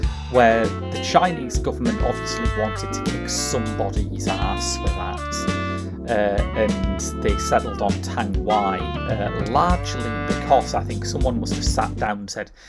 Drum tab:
CC |x---------------|----------------|----------------|----------------|
HH |--x-x-x-x-x-x-x-|x-x-x-x-x-x-x-x-|x-x-x-x-x-x-x-x-|x-x-x-x---------|
SD |---oo-------oo--|----o-------o---|----o-------o-o-|----o---o-------|
T1 |----------------|----------------|----------------|----------oo----|
T2 |----------------|----------------|----------------|------------o---|
FT |----------------|----------------|----------------|--------------oo|
BD |o---------o--o--|o---------o--o--|o---------o--o--|o------o--------|

CC |----------------|
HH |x-x-x-x-x-x-x-x-|
SD |----ooo-----oooo|
T1 |----------------|
T2 |----------------|
FT |----------------|
BD |o---------o--o--|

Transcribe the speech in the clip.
where the Chinese government obviously wanted to kick somebody's ass for that. Uh, and they settled on Tang Wei, uh, largely because I think someone must have sat down and said,